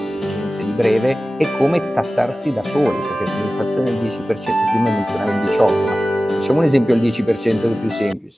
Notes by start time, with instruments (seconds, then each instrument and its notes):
Already playing: harp D4 E4 G4 A4
0.00 steel-string acoustic guitar G3 B3 D4 G4
0.21 steel-string acoustic guitar G2 D3 G3 B3 D4 G4
0.60 steel-string acoustic guitar G3 B3 D4 G4
0.82 steel-string acoustic guitar C3 G3 C4 E4 G4
1.43 steel-string acoustic guitar C3 G3 C4 E4 G4, harp D5
2.03 steel-string acoustic guitar G3 C4 E4 G4
2.42 steel-string acoustic guitar C4 E4 G4
2.64 steel-string acoustic guitar C3 G3 C4 E4 G4, harp D5
2.85 harp C5
3.02 steel-string acoustic guitar C4 E4 G4, harp D5
3.26 steel-string acoustic guitar G2 D3 G3 B3 D4 G4
3.86 steel-string acoustic guitar G2 D3 G3 B3 D4 G4
4.46 steel-string acoustic guitar G3 B3 D4 G4, harp A5
4.67 harp G5
4.85 steel-string acoustic guitar G3 B3 D4 G4, harp E5
5.07 steel-string acoustic guitar G2 D3 G3 B3 D4 G4, harp D5
5.27 harp B4
5.46 steel-string acoustic guitar G3 B3 D4 G4, harp A4
5.68 steel-string acoustic guitar G2 D3 G3 B3 D4 G4, harp G4
5.87 harp B4
6.29 steel-string acoustic guitar G2 D3 G3 B3 D4 G4
6.89 steel-string acoustic guitar G3 B3 D4 G4
7.28 steel-string acoustic guitar G3 B3 D4 G4
7.50 steel-string acoustic guitar G2 D3 G3 B3 D4 G4
7.89 steel-string acoustic guitar G3 B3 D4 G4, harp E5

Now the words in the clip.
esigenze di breve, è come tassarsi da soli, perché se l'inflazione è il 10%, tu prima menzionavi il 18%, ma facciamo un esempio al 10% che è più semplice.